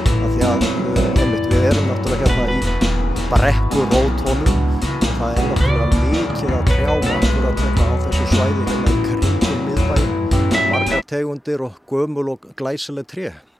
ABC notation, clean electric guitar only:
X:1
M:4/4
L:1/8
Q:"Swing" 1/4=109
K:Emix
V:1 name="Clean electric guitar" clef=bass
[A,,E,] [A,,E,] [A,,F,] [A,,F,] [A,,E,] [A,,E,] [A,,F,] [A,,F,] | [E,,B,,] [E,,B,,] [E,,C,] [E,,C,] [E,,B,,] [E,,B,,] [E,,C,] [E,,C,] | [E,,B,,] [E,,B,,] [E,,C,] [E,,C,] [E,,B,,] [E,,B,,] [E,,C,] [E,,C,] | [B,,F,] [B,,F,] [B,,G,] [B,,G,] [B,,F,] [B,,F,] [B,,G,] [B,,G,] |
[A,,E,] [A,,E,] [A,,F,] [A,,F,] [A,,E,] [A,,E,] [A,,F,] [A,,F,] |]